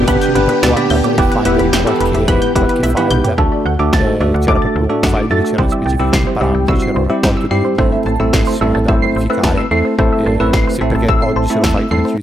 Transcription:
Already playing: D3 B3 G4
0.08 G1 B3 D4 G4 B4 B5, kick, closed hi-hat
0.22 G6, closed hi-hat
0.35 G1 B3 D4 G4 B4, closed hi-hat
0.49 B4, closed hi-hat
0.63 D2 D5, snare, closed hi-hat
0.77 B3 D4 G4 D5 B5, closed hi-hat
0.90 D2 G6, open hi-hat
1.04 G4, closed hi-hat
1.18 E1 E3 B3 E4 G4 B4, kick, closed hi-hat
1.31 B4, closed hi-hat
1.45 E1 B3 E4 G4 B4 E5, closed hi-hat
1.59 E1 B5, closed hi-hat
1.73 E1 G6, snare, closed hi-hat
1.87 B3 E4 G4 A4, closed hi-hat
2.00 E1 B4, closed hi-hat
2.14 E1 E5, closed hi-hat
2.28 E1 B3 E4 G4 B4 B5, kick, closed hi-hat
2.42 G6, closed hi-hat
2.55 E1 B3 E4 G4 B4, kick, closed hi-hat
2.69 B4, closed hi-hat
2.83 B1 E5, closed hi-hat, high tom
2.97 B3 E4 G4 B4 B5, closed hi-hat, mid tom
3.11 B1 G6, closed hi-hat, mid tom
3.24 G4, closed hi-hat, floor tom
3.38 D2 A3 D4 F#4 A4, kick
3.52 D5
3.65 D2 F#5
3.79 D2 A3 D4 F#4 A4 D6
3.93 D2 A6, kick, snare
4.07 A4
4.21 D2 A3 D4 F#4 A4 D5
4.34 D2 F#5
4.48 D2 A3 D4 F#4 A4 D6, kick
4.62 A6
4.76 D2 A4
4.89 A3 D4 F#4 A4 D5
5.03 F#2 F#5, kick, snare
5.17 D6
5.31 F#2 A3 D4 F#4 A4 A6
5.44 A4
5.58 C2 G3 C4 E4 G4 C5, kick
5.72 E5
5.86 C2 G5
5.99 C2 G3 C4 E4 G4 E6
6.13 C2 C7, kick, snare
6.27 C5
6.41 C2 G3 C4 E4 G4 E5
6.54 C2 G5
6.68 C2 G3 C4 E4 F#4 E6, kick
6.82 C7
6.96 C2 C5
7.10 G3 C4 E4 G4 E5
7.23 G2 G5, kick, snare
7.37 E6
7.51 G2 G3 C4 E4 G4 C7
7.65 C5
7.78 A1 A3 C4 E4 A4 C5, kick
7.92 E5
8.06 A1 A5
8.20 A1 A3 C4 E4 A4 E6
8.33 A1 C7, kick, snare
8.47 C5
8.61 A1 A3 C4 E4 A4 E5
8.75 A1 A5
8.88 A1 A3 C4 E4 C5 E6, kick
9.02 C7
9.16 A1 C5
9.30 A3 C4 E4 B4 E5
9.43 E2 A5, kick, snare
9.57 E6
9.71 E2 A3 C4 E4 A4 C7
9.85 C5
9.99 A1 A3 C4 E4 A4 C5, kick
10.12 E5
10.26 A1 A5
10.40 A1 A3 C4 E4 B4 E6
10.53 A1 C7, kick, snare
10.67 C5
10.81 A1 A3 C4 E4 A4 E5
10.95 A1 A5
11.09 A1 A3 C4 E4 A4 E6, kick
11.22 C7
11.36 A1 C5 A5
11.50 A3 C4 E4 A4 E5
11.64 E2 E5 A5, kick, snare
11.77 E6
11.91 E2 A3 C4 E4 A4 C7
12.05 C5

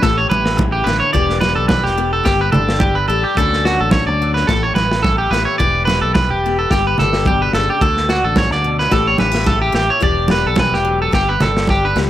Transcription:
0.02 A1 A2 G4 A4, kick, snare, muted conga
0.18 C#5
0.30 A1 E4 B4, muted conga, high conga
0.46 snare
0.57 C#3, muted clean electric guitar stroke, kick, high conga
0.72 G4
0.84 A1 D3 B4, snare, muted conga
1.00 C#5
1.13 E1 E3 B3 D4 G4 D5, kick, muted conga
1.30 snare
1.41 G4 B4, snare, high conga
1.55 B1 A4
1.68 B4, kick, snare, high conga
1.84 E1 G4, snare
1.98 B3 G4
2.13 A4
2.24 G1 G2 G4, kick, snare, muted conga
2.41 B4
2.52 G1 D4 A4, muted conga, low conga
2.69 snare
2.80 G4, kick, high conga
2.95 B4
3.08 A1 G4 A4, muted steel-string acoustic guitar stroke, muted conga
3.24 G4
3.35 D2 D3 F#3 C#4 A4, kick, muted conga
3.40 D4 F#4
3.53 snare
3.65 D4 F#4, snare
3.80 A1 A4
3.91 C#5, kick, snare, high conga
4.07 D2 D5
4.22 F#3 F#4
4.34 B4, snare
4.47 A1 A2 G4 A4, kick, snare, muted conga
4.63 C#5
4.75 A1 E4 B4, snare, muted conga, high conga
4.92 snare
5.03 A4, kick, snare, high conga
5.18 G4
5.31 A1 E3 G4 B4, snare, muted conga
5.45 C#5
5.58 E1 E3 G4 D5, kick, muted conga
5.85 B4, snare, high conga
5.90 G4
6.01 B1 A4
6.14 B4, kick, snare, high conga
6.29 E1 G4
6.46 B3 G4
6.59 A4
6.71 G1 G2 G4, kick, snare, muted conga
6.87 B4
6.98 G1 D4 A4, snare, muted conga, low conga
7.13 snare
7.25 B2 G4, kick, high conga
7.42 B4
7.53 G1 C#3 A4, snare, muted conga
7.70 G4
7.81 D2 D3 F#4 A4, kick, muted conga
7.97 snare
8.09 D4 F#4, snare
8.24 A1 A4
8.36 C#3 C#5, kick, snare, high conga
8.50 D2 D5, snare
8.64 B2
8.79 B4, snare
8.91 A1 A2 G4 A4, kick, snare, muted conga
9.07 C#5
9.18 A1 C#4 B4, snare, muted conga, high conga
9.31 E4, snare
9.44 C#3 A4, kick, snare, high conga
9.61 G4
9.72 A1 G4, muted steel-string acoustic guitar stroke, snare, muted conga
9.90 C#5
10.00 E1 E3 B3 D4 G4 D5, kick, muted conga
10.28 G4 B4, snare, high conga
10.45 B1 A4
10.56 E3 B4, kick, snare, high conga
10.72 E1 G4, snare
10.85 F#3
11.02 A4
11.11 G1 G2 G4, kick, snare, muted conga
11.29 B4
11.40 G1 D4 A4, snare, muted conga, low conga
11.57 snare
11.67 G4, kick, snare, high conga
11.85 B4
11.95 C#2 G3 G4, snare, muted conga

